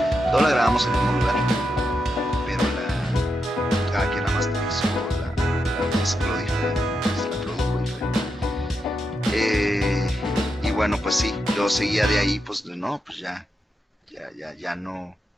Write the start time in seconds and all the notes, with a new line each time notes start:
Already playing: D2 B2 F#3 B3 D4 F#4 B4 D5 E5
0.12 kick, ride, tambourine
0.25 B1 F#5
0.38 C#2 B3 D4 F#4 B4 D5, snare, clap, ride, tambourine
0.53 snare
0.66 A1 B5, kick, ride, tambourine
0.80 A#1, snare
0.92 B1 A3 B3 D4 F#4 B4 D5, kick, ride, tambourine
1.21 kick, ride, tambourine
1.34 B1 B3 D4 F#4 B4 D5, snare
1.49 C#2, snare, clap, ride, tambourine
1.76 B3 D4 F#4 B4 D5, kick, ride, tambourine
1.92 D2
2.05 D2, kick, ride
2.16 B3 D4 F#4 B4 D5
2.33 kick, ride, tambourine
2.47 B1
2.58 C#2 B3 D4 F#4 B4 D5, snare, clap, ride, tambourine
2.89 B1, kick, ride, tambourine
3.03 B1, snare
3.13 E1 E3 G#3 B3 E4 G#4 B4, kick, closed hi-hat, tambourine
3.43 E3 G#3 B3 G#4, closed hi-hat, tambourine
3.56 E1 B3 E4 G#4 B4
3.71 F#1, snare, clap, closed hi-hat, tambourine
3.97 G#3 B3 E4 G#4 B4, kick, closed hi-hat, tambourine
4.13 G#1
4.25 G#1 G#3 B3 E4 B4, kick, closed hi-hat
4.38 B3 E4 G#4 B4
4.53 E3 G#3 B3 G#4, closed hi-hat, tambourine
4.70 E1
4.82 F#1, snare, clap, closed hi-hat, tambourine
4.95 B3 E4 G#4 B4, snare
5.10 E1, kick, closed hi-hat, tambourine
5.25 D#1
5.36 E1 G#3 B3 D4 E4 G#4 B4, kick, closed hi-hat, tambourine
5.64 G#3 B3 E4 B4, kick, closed hi-hat, tambourine
5.78 E1 B3 E4 G#4 B4, snare
5.92 F#1 E3 G#3 B3 G#4, snare, clap, closed hi-hat, tambourine
6.19 G#3 B3 E4 G#4 B4, kick, closed hi-hat, tambourine
6.36 G#1
6.48 G#1 G#3 B3 E4 B4, kick, closed hi-hat
6.62 B3 E4 G#4 B4
6.75 E3 G#3 B3 G#4, kick, closed hi-hat, tambourine
6.91 E1
7.03 F#1, snare, clap, closed hi-hat, tambourine
7.17 B3 E4 G#4 B4, snare
7.31 A1, closed hi-hat, tambourine
7.46 A#1, snare
7.58 B1 B2 F#3 B3 D4 F#4 B4, kick, closed hi-hat, tambourine
7.86 closed hi-hat, tambourine
8.01 B1 B3 D4 F#4 B4
8.15 snare, clap, closed hi-hat, tambourine
8.42 B3 D4 F#4 B4, kick, closed hi-hat, tambourine
8.56 D2
8.70 D2, kick, closed hi-hat
8.84 B3 D4 F#4 D5
8.98 closed hi-hat
9.13 B1
9.24 C#2, snare, clap, closed hi-hat, tambourine
9.40 B3 D4 F#4 B4, snare
9.54 A1, kick, closed hi-hat, tambourine
9.68 A#1
9.81 B1 B3 D4 E4 F#4 B4, kick, closed hi-hat, tambourine
10.08 kick, closed hi-hat, tambourine
10.22 B1 B3 D4 F#4 A4, snare
10.37 C#2, snare, clap, closed hi-hat, tambourine
10.64 B3 D4 F#4 D5, kick, closed hi-hat, tambourine
10.78 D2
10.92 D2, kick, closed hi-hat
11.05 B3 D4 F#4 C#5
11.19 kick, closed hi-hat, tambourine
11.33 B1
11.47 C#2 B5, snare, clap, closed hi-hat, tambourine
11.60 B3 D4 F#4 B4
11.75 A1 F#5, closed hi-hat, tambourine
11.89 A#1
12.02 B1 D3 F#3 B3 D4 F#4 B4, kick, crash, tambourine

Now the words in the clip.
Todo la grabamos en el mismo lugar, pero la. Cada quien la masterizó la, o la mezcló diferente, pues la produjo diferente. Eh, y bueno, pues sí, yo seguía de ahí, pues no, pues ya, ya, ya, ya no,